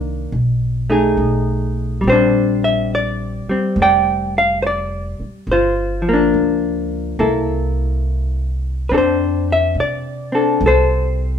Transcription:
Already playing: C2 D#3 A#3 D4
0.32 B1
0.90 A3 D#4 G#4
1.17 B1
2.01 A#1 G3
2.07 C4 G4 C5
2.12 D4
2.64 E5
2.95 D5
3.47 G3 C4, muted upright bass stroke
3.76 F1
3.82 D5 G5
4.38 F5
4.62 C5
4.67 D5
5.20 muted upright bass stroke
5.47 G1
5.52 F4 C5
6.02 F3
6.09 A#3
6.13 D4
6.34 C#2
7.19 C2 A#3 E4 A4
8.89 F2 C4 D4 B4
8.94 A4 C5
9.52 E5
9.75 C3
9.80 D5
10.32 C4 D4 A4
10.61 C2
10.66 A4 C5

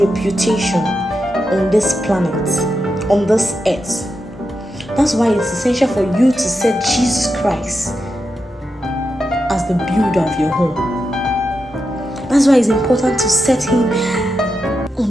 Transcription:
Already playing: F#3 A3 D4 C6
0.37 F#3 A3 D4
0.49 A#5
0.62 G5
0.73 A5
0.85 A#2 G5
1.11 D5
1.23 F5
1.34 G3 A#3 D4 D#5
1.47 C5
1.58 D5
1.83 C3 G3 A3 D#4 C5
2.21 A#4
2.33 D3 F#3 C4 D#4 A4
2.46 G4
2.58 A4
2.84 G2 A4
3.37 G3 A#3 D4 G4
3.87 G3 A#3 D4
4.38 G3 A#3 D4
4.89 G2 D5
5.28 A#4
5.39 C5
5.88 G3 A#3 D4 D5
6.14 D#5
6.36 D5
6.61 G5
6.86 F#2 A3 C4 D4 F#5
7.24 D5
7.36 D5
7.85 G2 G3 A#3 D4
8.83 C3 G5
9.20 D#5
9.31 F5
9.79 G3 C4 D#4 G5
10.03 A5
10.27 G5
10.52 C6
10.76 B2 G3 D4 F4 B5
11.13 G5
11.25 G5
11.73 C3 G3 C4 D#4
12.70 D2 A4
13.06 G4
13.20 A4
13.67 F#3 A3 D4 A4
13.91 A#4
14.14 A4
14.39 D#5
14.63 C#2 G3 A3 E4 C#5

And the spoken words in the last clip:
reputation on this planet, on this earth. That's why it's essential for you to set Jesus Christ as the builder of your home. That's why it's important to set Him on